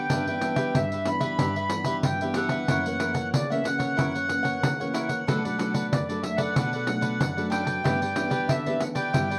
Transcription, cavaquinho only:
0.10 D4 G4 B4 E5
0.28 G4 B4 E5
0.41 D4 G4 B4 E5
0.56 G4 B4 E5
0.92 G4 B4 E5
1.06 muted cavaquinho stroke
1.20 G4 B4 E5
1.39 D4 G4 B4 E5
1.56 G4 B4 E5
1.71 muted cavaquinho stroke
1.86 G4 B4 E5
2.22 G4 B4 E5
2.35 D4 G4 B4 E5
2.51 G4 B4 E5
2.69 E4 A#4 C#5 F#5
2.86 A#4 C#5 F#5
2.99 E4 A#4 C#5 F#5
3.14 A#4 C#5 F#5
3.50 A#4 C#5 F#5
3.64 muted cavaquinho stroke
3.78 A#4 C#5 F#5
3.97 E4 A#4 C#5 F#5
4.14 A#4 C#5 F#5
4.29 muted cavaquinho stroke
4.43 A#4 C#5 F#5
4.80 A#4 C#5 F#5
4.94 E4 A#4 C#5 F#5
5.08 A#4 C#5 F#5
5.27 D4 A4 B4 D5
5.45 A4 B4 D5
5.58 D4 A4 B4 D5
5.74 A4 B4 D5
6.09 A4 B4 D5
6.23 muted cavaquinho stroke
6.38 A4 B4 D5
6.57 D4 A4 B4 D5
6.74 A4 B4 D5
6.87 muted cavaquinho stroke
7.01 A4 B4 D5
7.37 A4 B4 D5
7.50 D4 A4 B4 D5
7.65 A4 B4 D5
7.84 E4 G4 B4 D5
8.01 G4 B4 D5
8.16 E4 G4 B4 D5
8.30 G4 B4 D5
8.67 G4 B4 D5
8.80 muted cavaquinho stroke
8.95 G4 B4 D5
9.13 E4 G4 B4 D5
9.30 G4 B4 D5

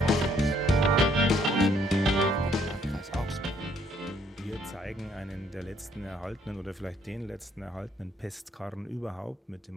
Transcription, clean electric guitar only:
0.22 muted clean electric guitar stroke
0.83 muted clean electric guitar stroke
0.98 G3 A#3 D4 G4
1.14 G3 A#3 D4 G4
1.30 muted clean electric guitar stroke
1.45 G3 A#3 D4 G4
1.91 muted clean electric guitar stroke
2.06 G3 A#3 D4 G4
2.68 muted clean electric guitar stroke
3.29 muted clean electric guitar stroke
3.44 F3 C4 D4 A4
3.60 F3 C4 D4 A4
3.75 muted clean electric guitar stroke
3.90 F3 C4 D4 A4
4.37 muted clean electric guitar stroke
4.53 F3 C4 D4 A4
5.15 muted clean electric guitar stroke
5.77 muted clean electric guitar stroke
5.92 F3 C4 D4 A4
6.08 F3 C4 D4 A4
6.24 muted clean electric guitar stroke
6.39 F3 C4 D4 A4
6.86 muted clean electric guitar stroke
7.02 F3 C4 D4 A4
7.63 muted clean electric guitar stroke

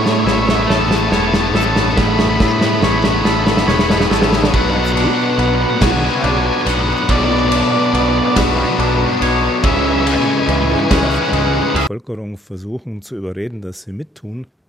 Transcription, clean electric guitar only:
Already playing: A3 E4 C#5
0.27 C#5
0.69 A4
1.12 C#5
1.55 A4
1.98 A3
2.41 E4
2.83 C#5
3.25 A4
3.68 C#5
4.10 A4
4.54 B2
4.96 D4
5.39 B3
5.82 F#4
6.24 D4
7.09 B2
7.51 D4
7.94 B3
8.36 F#4
8.80 D4
9.22 C#5
9.64 C#3
10.06 G#3
10.49 E3
10.91 C#4
11.33 G#3
11.76 G#4

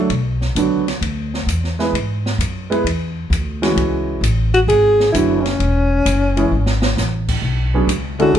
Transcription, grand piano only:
0.57 D3 F#3 B3 D4 F#4
1.79 G#3 B3 E4 G#4 B4
2.70 G#3 B3 E4 G#4 B4
3.62 E3 G#3 C#4 E4 F#4
5.14 D3 F#3 B3 D4 F#4
6.37 E3 G#3 C#4 E4 G#4
7.74 F#3 B3 C#4 D4 G#4
8.19 G#3 C#4 D4 E4 A4

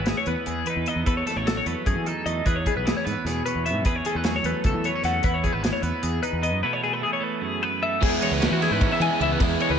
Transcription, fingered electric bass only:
Already playing: G#1
0.26 E2
0.47 E2
0.76 E2
0.96 E2
1.06 E2
1.36 A1
1.66 E2
1.86 F#2
1.95 E3
2.25 E2
2.45 E2
2.76 B1
3.06 G#2
3.25 E2
3.55 E2
3.74 G#2
3.84 E2
4.15 E2
4.44 E2
4.64 C#2
4.74 E3
5.03 E2
5.24 E2
5.53 G#1
5.82 E2
6.03 E2
6.33 E2
6.53 F#2
8.02 E2
8.31 C#2
8.51 E3
8.71 G#2
9.00 E3
9.20 C#2
9.40 E2
9.69 C#2

